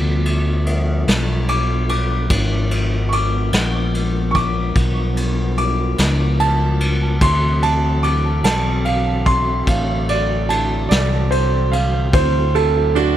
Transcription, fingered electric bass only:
0.00 1.04 D2 medium
1.08 2.27 B1 medium
2.30 3.49 G#1 medium
3.53 4.72 A#1 medium
4.76 5.95 B1 medium
5.99 7.18 C#2 medium
7.22 8.41 D2 medium
8.44 9.63 B1 medium
9.67 10.86 A1 loud
10.91 12.10 C2 medium
12.14 13.17 D2 medium

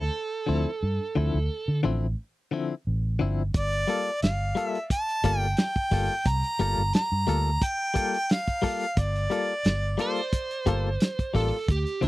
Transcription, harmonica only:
3.56 4.19 D5 medium
4.23 4.68 F5 medium
4.68 4.86 E5 medium
4.92 5.39 A5 loud
5.39 5.58 G5 loud
5.58 6.30 G5 medium
6.28 6.94 A#5 loud
6.95 7.65 A#5 loud
7.64 8.33 G5 loud
8.32 9.02 F5 medium
9.00 10.34 D5 medium

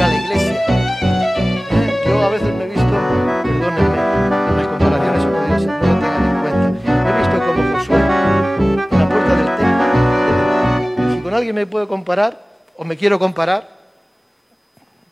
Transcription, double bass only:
0.00 0.14 B1 medium
0.33 0.48 E2 medium
0.68 0.82 B1 loud
1.02 1.17 F#1 medium
1.36 1.51 B1 medium
1.71 1.85 A1 loud
2.05 2.20 E1 medium
2.42 2.55 A1 medium
2.77 2.90 B1 loud
3.11 3.24 F#1 medium
3.46 3.59 B1 medium
3.79 3.93 E2 medium
4.13 4.27 B1 medium
4.47 4.61 E2 medium
4.80 4.94 E2 loud
5.14 5.28 E2 medium
5.47 5.62 E2 medium
5.82 5.97 F#1 medium
6.16 6.31 C#2 medium
6.53 6.67 F#1 medium
6.69 6.86 A1 medium
6.87 7.01 B1 medium
7.20 7.35 F#1 medium
7.56 7.70 B1 medium
7.73 7.89 B1 medium
7.89 8.04 C#2 loud
8.24 8.38 G1 medium
8.59 8.72 C#2 medium
8.91 9.06 F#1 loud
9.26 9.40 C#2 medium
9.60 9.74 F#1 medium
9.94 10.08 B1 loud
10.28 10.43 F#1 medium
10.62 10.77 B1 medium
10.97 11.12 B1 medium

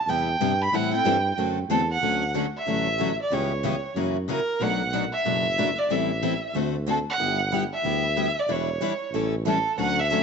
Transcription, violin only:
0.00 0.11 A5 loud
0.10 0.63 G5 medium
0.62 0.76 B5 loud
0.75 0.93 F#5 loud
0.94 1.35 G5 medium
1.71 1.88 A4 medium
1.91 2.32 F#5 loud
2.57 3.16 E5 loud
3.22 3.35 D5 medium
3.34 3.97 C#5 medium
4.30 4.64 A#4 medium
4.62 4.93 F#5 loud
5.13 5.80 E5 loud
5.78 5.93 D5 medium
5.91 6.55 E5 medium
6.90 6.98 A4 medium
7.10 7.50 F#5 loud
7.74 8.41 E5 loud
8.39 8.53 D5 medium
8.52 9.15 C#5 medium
9.48 9.77 A4 loud
9.80 10.01 F#5 loud
9.99 10.23 E5 loud

